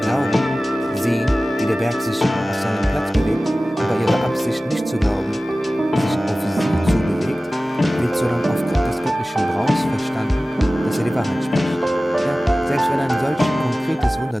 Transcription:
0.00 3.11 E3 soft
0.00 3.11 A3 soft
0.00 3.11 A#3 soft
0.00 0.31 C4 medium
0.00 3.11 D4 medium
0.00 3.11 D4 soft
0.00 3.11 E4 medium
0.00 3.11 A4 medium
0.00 closed hi-hat medium
0.04 0.33 G2 medium
0.33 1.25 C2 medium
0.33 0.54 C3 medium
0.33 0.54 A#3 medium
0.33 0.54 E4 medium
0.33 0.53 A4 medium
0.33 snare loud
0.33 closed hi-hat medium
0.64 closed hi-hat medium
0.97 closed hi-hat medium
1.28 1.87 C2 medium
1.28 kick medium
1.28 closed hi-hat medium
1.59 closed hi-hat medium
1.91 2.20 C2 medium
1.91 closed hi-hat medium
2.21 3.11 G2 medium
2.21 2.41 C3 medium
2.21 2.41 A#3 medium
2.21 2.40 E4 medium
2.21 2.40 A4 medium
2.21 snare loud
2.21 closed hi-hat medium
2.53 closed hi-hat soft
2.83 kick medium
2.83 closed hi-hat medium
3.14 3.73 C2 medium
3.14 4.04 E3 soft
3.14 6.85 E3 medium
3.14 4.04 A3 soft
3.14 4.04 A#3 soft
3.14 6.85 C4 medium
3.14 4.05 D4 soft
3.14 6.84 A4 medium
3.14 6.85 D5 medium
3.14 kick loud
3.14 closed hi-hat medium
3.46 3.76 D#4 medium
3.46 closed hi-hat medium
3.77 4.07 G2 medium
3.77 4.08 G4 medium
3.77 closed hi-hat medium
4.04 4.27 A4 medium
4.04 4.08 B4 soft
4.04 closed hi-hat medium
4.08 4.72 C2 medium
4.08 4.28 C3 medium
4.08 4.28 A#3 medium
4.08 4.27 E4 medium
4.08 5.45 C5 medium
4.08 snare loud
4.39 closed hi-hat medium
4.71 4.99 E3 soft
4.71 4.99 A3 soft
4.71 4.99 A#3 soft
4.71 4.99 D4 soft
4.71 closed hi-hat medium
5.02 5.60 C2 medium
5.02 kick medium
5.02 closed hi-hat medium
5.33 closed hi-hat medium
5.49 5.79 G4 medium
5.64 5.93 C2 medium
5.64 closed hi-hat medium
5.79 6.08 D#4 medium
5.93 6.85 G2 medium
5.93 6.14 C3 medium
5.93 6.13 A#3 medium
5.93 6.13 E4 medium
5.93 6.13 A4 medium
5.93 closed hi-hat medium
5.98 snare loud
6.09 6.55 D#4 medium
6.27 closed hi-hat medium
6.57 6.87 G3 medium
6.57 7.78 D#4 medium
6.57 snare medium
6.73 floor tom medium
6.87 7.06 F2 medium
6.87 7.47 F2 medium
6.87 7.07 D#3 medium
6.87 7.29 D#3 soft
6.87 7.30 G3 soft
6.87 7.07 A3 medium
6.87 7.30 A3 soft
6.87 7.30 D4 soft
6.87 7.07 D4 medium
6.87 kick loud
6.87 closed hi-hat medium
6.92 10.60 D#3 medium
6.92 10.60 A3 medium
6.92 10.59 G4 medium
6.92 10.60 D5 medium
7.21 closed hi-hat medium
7.51 7.79 C3 medium
7.51 closed hi-hat medium
7.79 8.00 F2 medium
7.79 8.00 D#3 medium
7.79 8.00 A3 medium
7.79 7.99 D4 medium
7.79 closed hi-hat medium
7.83 8.71 F2 medium
7.83 snare loud
8.12 8.42 C5 medium
8.12 closed hi-hat medium
8.43 8.71 D#3 soft
8.43 8.72 G3 soft
8.43 8.72 A3 soft
8.43 8.72 D4 soft
8.43 8.74 D5 medium
8.43 closed hi-hat soft
8.74 9.08 F2 medium
8.74 9.05 F5 medium
8.74 kick loud
8.74 closed hi-hat medium
9.06 9.36 A5 medium
9.06 closed hi-hat medium
9.36 9.66 F2 medium
9.36 9.66 G5 medium
9.36 closed hi-hat medium
9.66 10.57 C3 medium
9.66 9.87 D#3 medium
9.66 9.87 A3 medium
9.66 9.87 D4 medium
9.66 9.97 A5 medium
9.66 snare loud
9.66 closed hi-hat medium
9.70 9.88 F2 medium
9.98 closed hi-hat medium
10.30 kick medium
10.30 closed hi-hat medium
10.58 11.19 F2 medium
10.58 11.49 D#3 soft
10.58 11.49 G3 soft
10.58 11.49 A3 soft
10.58 11.49 D4 soft
10.58 14.30 G4 medium
10.58 kick loud
10.58 closed hi-hat medium
10.62 14.31 D#3 medium
10.62 14.31 A3 medium
10.62 14.31 C4 medium
10.93 closed hi-hat medium
11.24 11.52 C3 medium
11.24 closed hi-hat medium
11.53 12.44 F2 medium
11.53 11.73 F2 medium
11.53 11.73 D#3 medium
11.53 11.73 A3 medium
11.53 11.72 D4 medium
11.53 closed hi-hat medium
11.57 snare loud
11.83 12.14 C5 medium
11.87 closed hi-hat medium
12.14 12.46 D5 medium
12.14 closed hi-hat medium
12.19 snare soft
12.47 13.06 F2 loud
12.47 12.77 F5 medium
12.47 kick medium
12.47 closed hi-hat medium
12.78 13.08 A5 medium
12.78 closed hi-hat medium
13.09 13.38 F2 medium
13.09 13.40 G5 medium
13.09 closed hi-hat medium
13.39 13.60 F2 medium
13.39 14.03 C3 medium
13.39 13.59 D#3 medium
13.39 13.59 A3 medium
13.39 13.59 D4 medium
13.39 13.69 D#5 medium
13.39 13.71 C6 medium
13.39 snare loud
13.39 closed hi-hat medium
13.72 closed hi-hat medium
13.99 14.03 F#5 soft
13.99 kick medium
14.03 14.31 G5 medium
14.03 closed hi-hat medium

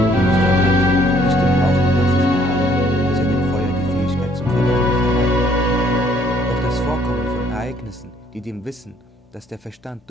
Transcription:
0.00 0.18 A2 medium
0.00 0.16 E3 soft
0.00 0.19 E3 soft
0.00 0.15 A3 soft
0.00 0.12 C#4 soft
0.00 0.65 C#4 soft
0.00 0.13 E4 medium
0.00 0.16 E4 soft
0.00 0.18 E4 soft
0.00 0.15 G4 soft
0.00 0.13 A4 medium
0.00 0.16 A4 soft
0.00 0.18 A4 soft
0.00 0.11 C#5 soft
0.00 0.15 C#5 soft
0.00 1.17 C#5 soft
0.00 0.13 E5 medium
0.00 0.15 E5 medium
0.00 0.19 E5 soft
0.00 0.18 A5 soft
0.12 4.14 F#1 soft
0.12 4.14 F#2 soft
0.12 2.18 F#2 soft
0.12 4.05 F#2 soft
0.12 3.98 C#3 soft
0.12 1.03 B3 soft
0.12 3.97 B3 soft
0.12 3.87 B3 medium
0.12 1.16 G4 medium
0.12 1.04 B4 soft
0.12 4.14 C#5 soft
0.12 1.19 G5 medium
0.40 3.30 C#3 soft
0.40 0.80 C#5 soft
0.65 3.03 C#4 soft
0.65 1.06 B4 soft
0.92 1.32 C#4 soft
0.92 1.43 B4 soft
1.17 1.65 C#4 soft
1.17 3.87 F#4 soft
1.17 1.58 C#5 soft
1.17 2.49 C#5 soft
1.17 3.87 F#5 soft
1.43 1.69 B4 soft
1.43 2.77 B4 soft
1.69 2.22 B3 soft
1.69 2.11 C#5 soft
1.69 2.22 B5 soft
1.95 2.38 B4 soft
1.95 5.86 C#6 soft
2.22 2.65 C#3 soft
2.22 2.76 C#4 soft
2.22 4.79 B5 soft
2.50 2.92 C#5 soft
2.50 4.72 C#5 soft
2.76 3.30 A3 soft
2.76 3.20 B4 soft
2.76 4.65 B4 soft
3.04 3.48 C#4 soft
3.04 3.59 C#4 soft
3.31 3.87 C#3 soft
3.31 3.87 B3 soft
3.31 3.76 C#5 soft
3.60 4.15 C#4 soft
3.60 3.87 B4 soft
3.87 4.49 C#3 soft
3.87 4.43 C#4 soft
3.87 4.33 C#5 soft
4.17 8.07 C#4 soft
4.17 4.44 B4 soft
4.42 7.45 B1 soft
4.42 7.44 B2 soft
4.42 8.35 B2 soft
4.42 7.42 D3 soft
4.42 7.44 D4 soft
4.42 7.45 F#4 soft
4.42 7.43 B4 medium
4.42 7.44 B4 soft
4.42 7.42 C#5 soft
4.42 7.44 C#5 soft
4.46 7.46 B5 soft
4.52 7.52 B2 soft
4.52 7.63 B3 soft
4.59 7.59 D4 soft
4.59 7.60 D4 soft
4.66 7.66 B4 soft
4.73 7.73 C#5 soft
4.80 7.80 B5 soft
4.80 7.81 B5 soft

